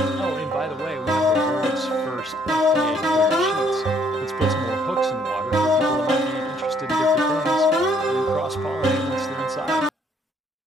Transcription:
Already playing: tanpura C2 G2 C3, sitar C4
0.22 sitar C5, tabla na
0.43 tanpura G2
0.47 sitar A3
0.51 tabla na
0.79 sitar C5, tabla na
1.04 tanpura C3, sitar D#4, tabla tin, tabla ge
1.35 sitar D4, tabla na
1.63 sitar C4, tabla na
1.67 tanpura C3
1.91 tabla na
2.18 sitar C5, tabla te
2.27 tanpura C2
2.33 tabla te
2.46 sitar D#4, tabla ke
2.60 tabla te
2.74 sitar D4, tabla tin
2.90 tanpura G2
2.95 sitar G4
3.02 sitar D#4, tabla na
3.30 sitar G4, tabla na
3.51 tanpura C3
3.58 tabla na
3.85 sitar C5, tabla na, tabla ge
4.13 tanpura C3, sitar C5, tabla te
4.41 sitar C4, tabla tin, tabla ge
4.68 sitar C5, tabla na
4.74 tanpura C2
4.97 sitar C5, tabla na
5.24 sitar C5, tabla na
5.34 tanpura G2
5.52 sitar D#4, tabla tin, tabla ge
5.80 sitar D4, tabla na
5.93 tanpura C3, tabla ke
6.07 sitar C4, tabla na
6.35 tabla na
6.57 tanpura C3
6.62 tabla na
6.89 sitar D#4, tabla ke
7.17 tanpura C2, sitar D4, tabla tin
7.45 sitar D#4, tabla na
7.72 sitar G4, tabla na
7.78 tanpura G2
8.00 sitar C5, tabla na
8.27 tabla na, tabla ge
8.39 tanpura C3
8.55 tabla ge
8.83 sitar C4, tabla tin, tabla ge
9.00 tanpura C3
9.11 sitar C5, tabla na
9.38 sitar C5, tabla na
9.61 tanpura C2
9.65 sitar D#4, tabla na
9.81 sitar D4

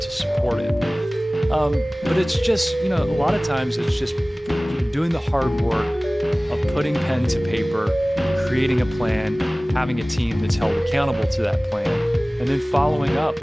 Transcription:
Already playing: upright bass F1, vibraphone C5
0.19 upright bass G1, vibraphone D5, ride
0.37 kick
0.50 upright bass G#1, tine electric piano G#3 B3 D4 F4, ride
0.69 kick
0.81 upright bass A1, vibraphone A4, snare, hi-hat pedal, ride
1.01 vibraphone G4
1.11 vibraphone A4, ride
1.33 snare
1.43 upright bass C2, kick, ride
1.73 vibraphone C5, kick, ride
1.91 muted upright bass stroke, ride
2.02 upright bass E2, tine electric piano E3 A3 D4 F#4, hi-hat pedal, ride
2.06 snare
2.31 vibraphone A#4, kick
2.36 vibraphone B4, ride
2.65 upright bass D2, ride
2.95 upright bass B1, tine electric piano E3 A3 D4 G4, kick, ride
3.18 vibraphone A4
3.26 upright bass A1, snare, hi-hat pedal, ride
3.57 vibraphone G#4, ride
3.79 snare
3.88 upright bass E2, kick, ride
4.18 kick, ride
4.36 muted upright bass stroke, ride
4.47 upright bass D2, tine electric piano F#3 B3 E4 G#4, snare, hi-hat pedal, ride
4.68 snare
4.79 kick, ride
5.10 upright bass C#2, ride
5.28 kick
5.41 upright bass B1, tine electric piano F#3 B3 E4 G#4 G#5, ride
5.58 kick, ride
5.71 upright bass C#2, vibraphone G#4, tine electric piano F#5, snare, hi-hat pedal, ride
5.94 vibraphone F#4
6.01 vibraphone G#4, tine electric piano D5, ride
6.20 snare, ride
6.32 upright bass D#2, kick, crash, ride
6.63 tine electric piano D#3 G#3 C#4 F4, vibraphone C5, kick, ride
6.73 tine electric piano F#4
6.81 muted upright bass stroke, ride
6.94 upright bass F#2, snare, hi-hat pedal, ride
7.24 tine electric piano D#3 G#3 C#4 F4, vibraphone A#4, kick, ride
7.55 upright bass F2, ride
7.86 upright bass D#2, vibraphone C#5, kick, ride
8.15 upright bass F#1, tine electric piano D#3 G#3 C#4 F4, snare, hi-hat pedal, ride
8.25 tine electric piano F#4
8.44 vibraphone F4, ride
8.49 vibraphone F#4
8.69 snare
8.77 upright bass G#1, tine electric piano D#3 G#3 C#4 F#4, kick, ride
9.08 kick, ride
9.27 muted upright bass stroke, ride
9.39 upright bass D#2, snare, hi-hat pedal, ride
9.69 tine electric piano D#3 G#3 C#4 F4, kick, ride
10.00 upright bass C#2, ride
10.18 kick
10.31 upright bass F#1, tine electric piano D#3 G#3 C#4 F4, ride
10.50 kick
10.62 upright bass F1, vibraphone A#4, snare, hi-hat pedal, ride
10.82 vibraphone B4
10.92 vibraphone C#5, ride
11.13 snare
11.23 upright bass F#1, vibraphone C5, kick, ride
11.53 kick, ride
11.72 muted upright bass stroke, ride
11.84 upright bass A#1, vibraphone A#4, snare, hi-hat pedal, ride
12.14 vibraphone G#4, kick, ride
12.44 upright bass C#2, vibraphone F#4, ride
12.74 upright bass A#1, tine electric piano D#3 G#3 C#4 F5, kick, ride
13.06 upright bass D#2, vibraphone A#4, snare, hi-hat pedal, ride
13.37 upright bass C#2, ride

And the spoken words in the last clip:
to support it. Um, but it's just, you know, a lot of times it's just you know doing the hard work of putting pen to paper, creating a plan, having a team that's held accountable to that plan, and then following up